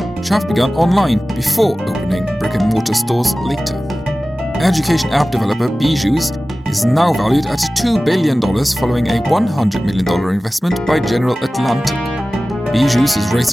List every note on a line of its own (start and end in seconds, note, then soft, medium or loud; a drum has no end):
0.00 0.11 A#1 loud
0.00 0.27 F3 medium
0.00 0.27 F4 medium
0.00 0.28 F5 medium
0.00 high conga loud
0.00 high timbale medium
0.16 0.62 F2 medium
0.16 high conga soft
0.16 high timbale medium
0.16 low agogo medium
0.32 0.47 D4 medium
0.32 0.47 D5 medium
0.32 0.47 D6 medium
0.32 high conga loud
0.32 low agogo medium
0.32 claves medium
0.49 0.76 G#3 medium
0.49 0.76 G#4 medium
0.49 0.76 G#5 medium
0.49 low conga medium
0.49 low timbale medium
0.65 1.41 C2 medium
0.65 low timbale medium
0.65 low agogo medium
0.81 0.95 G3 medium
0.81 0.96 G4 medium
0.81 0.96 G5 medium
0.81 low conga medium
0.81 low timbale medium
0.98 1.78 D#3 medium
0.98 1.78 A#3 medium
0.98 1.78 D4 medium
0.98 high conga soft
0.98 low agogo loud
0.98 claves medium
1.14 high conga soft
1.29 high conga loud
1.29 low timbale medium
1.29 low agogo medium
1.46 1.92 G2 medium
1.46 high conga soft
1.46 low conga medium
1.46 low agogo loud
1.46 claves medium
1.62 1.79 A#4 medium
1.62 high conga soft
1.62 low conga medium
1.79 1.94 D#3 soft
1.79 1.94 A#3 soft
1.79 1.94 D4 medium
1.79 1.95 C5 medium
1.79 high conga soft
1.79 low agogo medium
1.95 2.71 A#1 medium
1.95 2.11 D5 medium
1.95 high conga medium
1.95 low timbale loud
1.95 low agogo loud
1.95 claves medium
2.11 2.27 D#5 medium
2.11 high conga medium
2.27 2.43 D5 medium
2.27 high conga soft
2.27 low agogo medium
2.43 3.23 D3 medium
2.43 3.24 G#3 soft
2.43 3.24 C4 medium
2.43 2.60 D#5 loud
2.43 high conga soft
2.43 low agogo loud
2.43 claves medium
2.60 2.76 F5 medium
2.60 high conga medium
2.60 low timbale medium
2.76 3.22 A#2 loud
2.76 2.92 G5 medium
2.76 high conga soft
2.76 low agogo medium
2.92 3.08 G#5 loud
2.92 high conga soft
2.92 low agogo loud
2.92 claves medium
3.09 3.24 G5 medium
3.09 high conga soft
3.25 4.01 C2 medium
3.25 3.40 D3 medium
3.25 3.40 G#3 soft
3.25 3.40 C4 medium
3.25 3.36 G#5 medium
3.25 high conga medium
3.25 low timbale medium
3.25 low agogo medium
3.36 3.47 A#5 loud
3.41 high conga medium
3.47 3.58 F5 medium
3.53 3.56 D5 medium
3.57 4.37 D#3 medium
3.57 4.38 A#3 medium
3.57 4.38 D4 medium
3.57 3.73 D#5 medium
3.57 high conga soft
3.57 low agogo medium
3.57 claves medium
3.74 3.90 G4 medium
3.74 high conga soft
3.90 4.06 A#4 medium
3.90 high conga loud
3.90 low timbale medium
3.90 low agogo medium
4.06 4.51 C2 medium
4.06 4.22 D5 medium
4.06 high conga soft
4.06 low conga medium
4.06 low agogo loud
4.06 claves medium
4.23 4.38 D#5 medium
4.23 high conga soft
4.39 4.53 D#3 medium
4.39 4.54 A#3 soft
4.39 4.54 D4 medium
4.39 4.55 E5 loud
4.39 high conga soft
4.39 low agogo medium
4.55 5.30 A#1 loud
4.55 4.71 F5 medium
4.55 high conga medium
4.55 low timbale medium
4.55 low agogo loud
4.55 claves medium
4.71 4.87 G5 medium
4.71 high conga medium
4.87 5.33 D3 medium
4.87 5.34 G#3 medium
4.87 5.34 C4 medium
4.87 5.03 G#5 loud
4.87 high conga soft
4.87 low agogo medium
5.03 5.20 C5 medium
5.03 high conga soft
5.03 low agogo loud
5.03 claves medium
5.19 5.36 F5 medium
5.19 high conga loud
5.19 low timbale medium
5.35 5.81 A#2 medium
5.35 6.13 G5 medium
5.35 high conga soft
5.35 low agogo medium
5.51 high conga soft
5.51 low agogo loud
5.51 claves medium
5.68 5.83 D3 soft
5.68 5.83 G#3 soft
5.68 5.83 C4 medium
5.68 high conga soft
5.68 high timbale medium
5.84 6.60 C2 medium
5.84 high conga medium
5.84 high timbale medium
5.84 low agogo medium
6.01 low timbale medium
6.17 6.39 D#3 medium
6.17 6.39 A#3 medium
6.17 6.39 D4 medium
6.17 high conga soft
6.17 low agogo loud
6.17 claves medium
6.34 high conga soft
6.49 high conga loud
6.49 low timbale medium
6.49 low agogo medium
6.66 7.11 G2 loud
6.66 high conga soft
6.66 low conga medium
6.66 low agogo loud
6.66 claves medium
6.77 6.80 D5 medium
6.81 6.96 D#3 medium
6.81 6.97 A#3 soft
6.81 6.97 D4 medium
6.81 6.98 D#5 medium
6.81 high conga soft
6.98 7.14 E5 medium
6.98 high conga soft
6.98 low agogo medium
7.14 7.90 A#1 medium
7.14 7.30 F5 medium
7.14 high conga medium
7.14 low timbale medium
7.14 low agogo loud
7.14 claves medium
7.30 7.46 G5 medium
7.30 high conga medium
7.46 7.62 G#5 loud
7.46 high conga soft
7.46 low agogo medium
7.63 7.79 G5 medium
7.63 high conga soft
7.63 low agogo loud
7.63 claves medium
7.79 7.95 F5 medium
7.79 high conga loud
7.79 low timbale medium
7.95 8.41 A#2 loud
7.95 8.72 D3 medium
7.95 8.73 G#3 soft
7.95 8.73 C4 medium
7.95 8.26 D5 medium
7.95 high conga soft
7.95 low agogo medium
8.11 high conga soft
8.11 low agogo medium
8.11 claves medium
8.28 high conga soft
8.44 9.20 C2 medium
8.44 high conga medium
8.44 low timbale loud
8.44 low agogo loud
8.76 9.23 D#3 medium
8.76 9.23 A#3 medium
8.76 9.23 D4 medium
8.76 high conga soft
8.76 low agogo loud
8.76 claves medium
8.93 high conga soft
9.09 9.25 F4 medium
9.09 9.25 F5 medium
9.09 high conga medium
9.09 low timbale medium
9.09 low agogo medium
9.25 9.71 G2 loud
9.25 9.42 G4 medium
9.25 9.41 C5 medium
9.25 9.41 D#5 medium
9.25 9.41 G5 medium
9.25 high conga soft
9.25 low conga medium
9.25 low agogo loud
9.25 claves medium
9.42 9.56 D#3 medium
9.42 9.57 A#3 soft
9.42 9.57 D4 medium
9.42 high conga soft
9.58 high conga soft
9.58 low agogo medium
9.73 10.04 A#1 loud
9.73 high conga medium
9.73 low timbale loud
9.73 low agogo loud
9.73 claves medium
9.90 high conga medium
10.06 10.19 A#1 loud
10.06 10.17 F4 loud
10.06 10.17 G#4 loud
10.06 10.17 A#4 loud
10.06 high conga loud
10.06 high timbale loud
10.06 claves loud
10.71 10.83 A#1 loud
10.71 10.82 F4 loud
10.71 10.82 G#4 loud
10.71 10.82 A#4 loud
10.71 high conga loud
10.71 high timbale medium
10.71 claves loud
10.87 11.00 A#1 loud
10.87 11.19 D3 medium
10.87 11.19 F3 medium
10.87 10.98 F4 loud
10.87 10.98 G#4 loud
10.87 10.99 A#4 loud
10.87 high conga loud
10.87 high timbale medium
10.87 claves loud
11.03 11.16 A#1 loud
11.03 11.15 F4 loud
11.03 11.15 G#4 loud
11.03 11.15 A#4 medium
11.03 high conga medium
11.03 high timbale loud
11.03 claves medium
11.21 11.53 G3 medium
11.21 11.53 C4 medium
11.36 high conga soft
11.36 low agogo loud
11.36 claves medium
11.53 11.79 G3 medium
11.53 11.84 G3 medium
11.53 11.84 A#3 loud
11.53 11.80 G4 medium
11.53 11.80 G5 medium
11.53 high conga soft
11.68 high conga loud
11.68 low timbale medium
11.68 low agogo medium
11.84 12.30 C2 loud
11.84 12.12 D#3 medium
11.84 12.16 G3 medium
11.84 12.16 A#3 loud
11.84 12.12 D#4 medium
11.84 12.12 D#5 medium
11.84 high conga soft
11.84 low conga medium
11.84 low agogo loud
11.84 claves medium
12.02 high conga soft
12.17 12.51 D#3 medium
12.17 12.44 G3 medium
12.17 12.51 G3 medium
12.17 12.44 G4 medium
12.17 12.45 G5 medium
12.17 high conga soft
12.17 low agogo medium
12.33 13.09 A#1 loud
12.33 high conga medium
12.33 low timbale loud
12.33 low agogo loud
12.33 claves medium
12.50 12.82 F3 medium
12.50 12.63 G#3 medium
12.50 12.81 G#3 loud
12.50 12.63 G#4 medium
12.50 12.64 G#5 medium
12.50 high conga medium
12.66 12.93 D3 loud
12.66 12.93 D4 medium
12.66 12.93 D5 medium
12.66 high conga soft
12.66 low agogo medium
12.82 13.44 F3 medium
12.82 13.43 G#3 loud
12.82 high conga soft
12.82 low agogo loud
12.82 claves medium
12.98 13.25 F3 medium
12.98 13.25 F4 medium
12.98 13.26 F5 medium
12.98 high conga loud
12.98 low timbale medium
13.15 13.45 F2 loud
13.15 high conga soft
13.15 low agogo medium
13.31 13.44 G#3 medium
13.31 13.44 G#4 medium
13.31 13.45 G#5 medium
13.31 high conga soft
13.31 low agogo loud
13.31 claves medium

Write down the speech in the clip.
which have begun online before opening brick and mortar stores later. Education app developer Byju's is now valued at $2 billion following a $100 million investment by General Atlantic. Byju's has raised